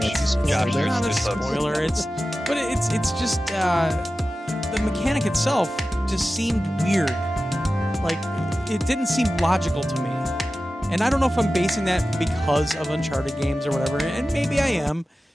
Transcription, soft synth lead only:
0.00 0.16 F5 loud
0.14 0.72 D5 medium
0.72 0.82 F5 medium
0.80 0.88 E5 medium
0.86 1.59 F5 loud
1.89 3.00 F5 loud
3.04 3.63 G5 loud
3.62 4.19 F5 loud
4.19 4.73 F5 loud
4.77 5.30 D5 medium
5.34 6.17 F5 loud
6.50 7.67 F5 loud
7.66 8.22 G5 loud
8.23 8.77 F5 loud
8.81 9.40 F5 loud
9.39 9.98 D5 medium
9.96 10.83 F5 loud
11.11 12.23 F5 loud
12.27 12.81 G5 loud
12.85 13.15 E5 loud
13.14 14.91 D5 loud

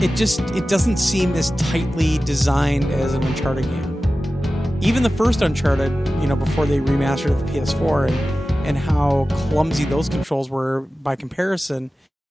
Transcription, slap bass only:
0.00 0.28 B1 medium
0.38 0.52 B1 medium
0.79 1.90 B1 loud
2.00 2.82 B1 medium
2.82 3.32 F#1 loud
3.43 3.64 F#1 medium
3.63 3.90 E2 medium
4.03 5.14 F#1 loud
5.25 6.76 F#1 loud
6.87 7.01 F#1 medium
7.28 8.39 F#1 loud
8.49 9.60 F#1 loud
9.71 10.24 B1 medium

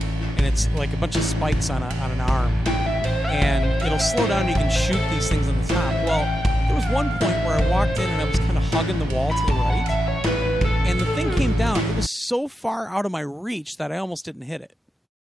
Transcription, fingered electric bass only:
0.00 0.28 A1 medium
0.39 1.04 A1 loud
1.15 1.80 A1 medium
1.90 2.23 A1 medium
2.28 2.61 A1 medium
2.66 2.99 A1 medium
3.04 3.37 A1 medium
3.42 4.07 A1 loud
4.18 4.50 A1 medium
4.56 4.88 A1 medium
4.93 5.26 A1 medium
5.32 5.64 A1 medium
5.70 6.34 A1 medium
6.45 7.10 A1 loud
7.21 7.86 A1 medium
7.97 8.29 A1 loud
8.34 8.67 A1 medium
8.72 9.05 A1 medium
9.10 9.43 A1 medium
9.48 10.13 A1 loud
10.24 10.56 A1 medium
10.62 10.94 A1 medium
10.99 11.32 A1 medium
11.37 11.70 A1 medium
11.75 12.07 A1 medium

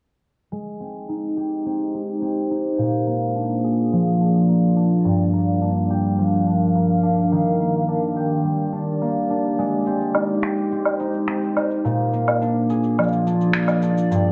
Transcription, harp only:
0.52 6.38 G#3 medium
0.80 1.65 C4 medium
1.09 1.94 D#4 medium
1.37 3.70 G4 medium
1.66 2.21 C4 medium
1.94 2.50 D#4 soft
2.22 5.22 C4 medium
2.51 3.42 D#4 medium
2.78 5.11 A#2 medium
3.07 4.48 A#3 medium
3.36 4.20 D4 medium
3.64 5.96 G#4 medium
3.93 6.18 F3 medium
4.21 4.76 D4 medium
4.49 5.33 A#3 medium
4.76 5.61 D4 medium
5.05 7.37 G2 medium
5.33 6.75 A#3 medium
5.62 6.46 D4 medium
5.90 8.16 G4 medium
6.19 7.37 F3 medium
6.46 7.03 D4 medium
6.75 7.60 A#3 medium
7.03 7.88 D4 medium
7.32 13.95 D#3 medium
7.60 9.01 A#3 medium
7.88 8.72 D4 medium
8.16 10.43 G4 medium
8.44 14.31 G3 medium
8.72 9.30 D4 soft
9.02 12.13 A#3 medium
9.30 10.21 D4 medium
9.59 14.31 G#3 medium
9.87 10.72 C4 medium
10.15 11.00 D#4 medium
10.43 12.76 G4 medium
10.72 11.28 C4 medium
11.00 11.56 D#4 medium
11.28 14.28 C4 medium
11.56 12.47 D#4 medium
11.85 14.16 A#2 medium
12.13 13.54 A#3 medium
12.41 13.26 D4 medium
12.70 14.31 G#4 medium
12.98 14.31 F3 medium
13.27 13.82 D4 medium
13.83 14.31 D4 medium
14.11 14.31 G2 medium

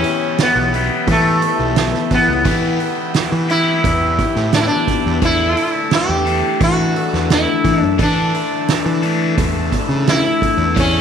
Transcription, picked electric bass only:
0.55 0.88 B1 medium
1.07 1.40 E3 medium
1.59 1.92 B1 medium
2.11 2.27 E3 medium
2.28 2.45 C#2 medium
2.45 2.78 E3 medium
3.32 3.80 E3 medium
3.85 4.17 E2 medium
4.36 4.68 A2 medium
5.06 5.21 E2 medium
5.22 5.54 E2 medium
6.09 6.41 E2 medium
6.61 6.93 E3 medium
7.13 7.45 E2 medium
7.65 7.81 E3 medium
7.82 7.98 F#2 medium
7.99 8.31 E3 medium
8.86 9.34 E3 medium
9.38 9.69 E2 medium
9.89 10.21 C#3 medium
10.57 10.74 E2 medium
10.77 11.01 E2 medium

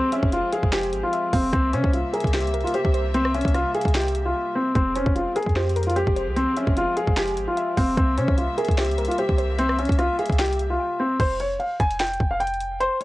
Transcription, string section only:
0.00 1.50 F3 medium
0.00 1.50 G#3 medium
0.00 1.50 C4 medium
1.53 4.72 C3 medium
1.53 4.72 G3 medium
1.53 4.72 A#3 medium
1.53 4.72 E5 medium
4.75 7.94 F3 medium
4.75 7.94 G#3 medium
4.75 7.94 C4 medium
7.97 11.16 C3 medium
7.97 11.16 G3 medium
7.97 11.16 A#3 medium
7.97 11.16 E5 medium

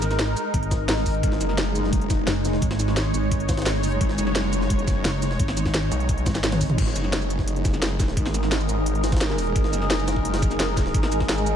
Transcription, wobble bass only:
0.00 0.35 G#1 loud
0.54 1.22 G#1 loud
2.27 2.61 F#1 loud
2.62 3.13 G#1 loud
3.14 3.74 G#1 loud
3.74 3.99 G1 loud
5.05 5.38 F#1 loud
5.40 5.90 G#1 loud
6.26 6.77 G#1 loud

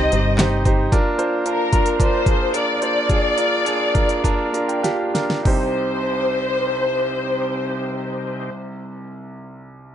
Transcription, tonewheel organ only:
0.00 0.88 C3 medium
0.00 0.88 C4 medium
0.00 0.88 D#4 medium
0.00 0.88 G4 medium
0.92 5.42 A#3 medium
0.92 5.42 D4 medium
0.92 5.41 F4 medium
5.45 8.50 C3 soft
5.45 8.50 C4 soft
5.45 8.50 D#4 soft
5.45 8.50 G4 medium

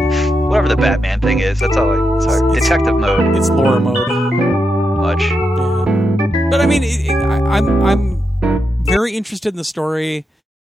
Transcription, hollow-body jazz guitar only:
0.78 0.91 D3 medium
0.78 0.91 C4 medium
0.78 0.92 F#4 medium
0.78 0.92 B4 medium
1.22 1.36 D3 medium
1.22 1.36 C4 medium
1.22 1.36 F#4 medium
1.22 1.37 B4 medium
3.18 3.62 G3 medium
3.18 3.62 B3 medium
3.18 3.63 E4 medium
3.18 3.63 A4 medium
3.63 3.90 F#3 medium
3.63 3.90 B3 medium
3.63 3.91 D4 medium
4.38 4.51 F3 medium
4.38 4.51 B3 medium
4.38 4.51 C#4 medium
5.86 6.14 F#3 medium
5.86 6.14 B3 medium
5.86 6.14 E4 medium
5.86 6.14 A4 medium
6.62 6.75 F#3 medium
6.62 6.75 B3 medium
6.62 6.76 E4 medium
6.62 6.76 A4 medium
7.67 7.94 G3 medium
7.67 7.94 B3 medium
7.67 7.95 E4 medium
8.42 8.55 F#3 medium
8.42 8.55 D4 medium
8.42 8.56 E4 medium
8.42 8.56 A#4 medium

